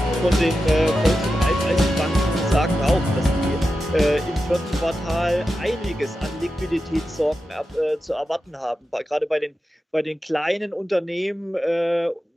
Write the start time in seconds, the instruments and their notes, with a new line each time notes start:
Already playing: picked electric bass B1, overdriven electric guitar E3 F#3 B3 F#4, clean electric guitar G#3 B3 F#4, analog synth lead B4
0.13 overdriven electric guitar F#3, clean electric guitar B3 F#4, ride, shaker
0.24 shaker
0.31 clean electric guitar G#3 B3 F#4, overdriven electric guitar F#4, kick, snare, ride, shaker
0.50 picked electric bass A1, overdriven electric guitar A2, clean electric guitar F#3 C#4 E4, ride, shaker
0.68 overdriven electric guitar A2, clean electric guitar F#3 C#4 E4, kick, ride, shaker
0.78 picked electric bass A1
0.87 clean electric guitar C#4 E4, analog synth lead C#5, ride, shaker
0.96 picked electric bass A2, analog synth lead D#5, shaker
1.04 overdriven electric guitar A2, clean electric guitar F#3 C#4 E4, analog synth lead E5, kick, snare, ride, shaker
1.22 picked electric bass A1, overdriven electric guitar F#3, clean electric guitar C#4 E4, analog synth lead C#5, ride, shaker
1.40 picked electric bass E2, clean electric guitar F#3 C#4 E4, overdriven electric guitar C#4, kick, ride, shaker
1.52 shaker
1.59 overdriven electric guitar A2, clean electric guitar C#4 E4, ride, shaker
1.70 shaker
1.77 clean electric guitar F#3 C#4 E4, overdriven electric guitar C#4, kick, snare, ride, shaker
1.96 picked electric bass E2, overdriven electric guitar E4, snare, ride, shaker
2.05 shaker
2.14 overdriven electric guitar A2, clean electric guitar F#3 C#4 E4, kick, snare, shaker
2.23 picked electric bass A1, shaker
2.31 clean electric guitar E4, snare, shaker
2.36 clean electric guitar C#4
2.42 picked electric bass A2, shaker
2.51 overdriven electric guitar A2, clean electric guitar F#3 C#4 E4, kick, high tom, shaker
2.61 shaker
2.69 picked electric bass A1, overdriven electric guitar F#3, clean electric guitar C#4 E4, high tom, shaker
2.87 picked electric bass E2, clean electric guitar F#3 C#4 E4, overdriven electric guitar C#4, kick, mid tom, shaker
3.04 overdriven electric guitar A2, clean electric guitar E4, mid tom, shaker
3.09 clean electric guitar C#4
3.14 shaker
3.24 picked electric bass F#1, clean electric guitar F#3 C#4 E4, overdriven electric guitar C#4, kick, floor tom, shaker
3.42 picked electric bass E1, overdriven electric guitar E4, floor tom, shaker
3.62 picked electric bass E1, overdriven electric guitar E3, clean electric guitar F#3 B3 F#4 G#4, kick, closed hi-hat
3.80 overdriven electric guitar F#3, clean electric guitar B3 F#4 G#4, closed hi-hat
3.89 picked electric bass E2
3.99 clean electric guitar F#3 B3 F#4 G#4, overdriven electric guitar F#3, kick, snare, closed hi-hat
4.08 picked electric bass G#1
4.18 overdriven electric guitar E4, closed hi-hat
4.36 overdriven electric guitar F#3, kick, closed hi-hat
4.46 picked electric bass E2
4.53 overdriven electric guitar B3, clean electric guitar B3 F#4 G#4, closed hi-hat
4.65 snare
4.72 clean electric guitar F#3 B3 F#4 G#4, overdriven electric guitar G#4, kick, snare, closed hi-hat
4.91 picked electric bass A1, overdriven electric guitar A2, clean electric guitar F#3 C#4 E4 A4, closed hi-hat
5.09 overdriven electric guitar A2, clean electric guitar F#3 C#4 E4 A4, kick, closed hi-hat
5.28 overdriven electric guitar F#3, clean electric guitar C#4 E4 A4, closed hi-hat
5.38 picked electric bass A2
5.47 overdriven electric guitar A2, clean electric guitar F#3 C#4 E4 A4, kick, snare, closed hi-hat
5.57 picked electric bass C#2
5.65 overdriven electric guitar C#4, closed hi-hat
5.83 overdriven electric guitar A2, kick, closed hi-hat
5.94 picked electric bass A2
6.03 overdriven electric guitar F#3, clean electric guitar C#4 E4 A4, closed hi-hat
6.21 clean electric guitar F#3 C#4 E4 A4, overdriven electric guitar E4, kick, snare, closed hi-hat
6.40 picked electric bass E1, overdriven electric guitar E3, clean electric guitar F#3 B3 E4 G#4, closed hi-hat
6.57 overdriven electric guitar E3, clean electric guitar F#3 B3 E4 G#4, kick, closed hi-hat
6.75 overdriven electric guitar F#3, clean electric guitar B3 E4 G#4, closed hi-hat
6.86 picked electric bass E2
6.94 clean electric guitar F#3 B3 E4 G#4, overdriven electric guitar F#3, kick, snare, closed hi-hat
7.05 picked electric bass G#1
7.14 overdriven electric guitar E4, closed hi-hat
7.32 overdriven electric guitar F#3, kick, closed hi-hat
7.42 picked electric bass E2
7.50 overdriven electric guitar B3, clean electric guitar B3 E4 G#4, closed hi-hat
7.62 snare
7.67 clean electric guitar F#3 B3 E4 G#4, overdriven electric guitar G#4, kick, snare, closed hi-hat
7.88 overdriven electric guitar B3, clean electric guitar B3 E4 G#4, closed hi-hat
7.98 picked electric bass F1
8.05 picked electric bass F#1, overdriven electric guitar F#2, clean electric guitar F#3 B3 C#4 F#4, kick, closed hi-hat
8.25 overdriven electric guitar C#3, clean electric guitar B3 C#4 F#4, closed hi-hat
8.35 picked electric bass F#2
8.43 clean electric guitar F#3 B3 C#4 F#4, overdriven electric guitar F#3, kick, cross-stick, closed hi-hat
8.54 picked electric bass C#2
8.62 overdriven electric guitar C#4, closed hi-hat
8.80 overdriven electric guitar F#3, kick, snare
8.91 picked electric bass F#2
8.99 picked electric bass A#1, overdriven electric guitar B3, clean electric guitar B3 C#4 F#4, high tom
9.18 picked electric bass G#1, clean electric guitar F#3 B3 C#4 F#4, overdriven electric guitar F#4, kick, mid tom
9.36 picked electric bass F#1, overdriven electric guitar B3, clean electric guitar B3 C#4 F#4, floor tom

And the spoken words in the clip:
von den äh, Volks- und Raiffeisenbanken sagen auch, dass die äh, im vierten Quartal einiges an Liquiditätssorgen äh, zu erwarten haben. Gerade bei den, bei den kleinen Unternehmen, äh,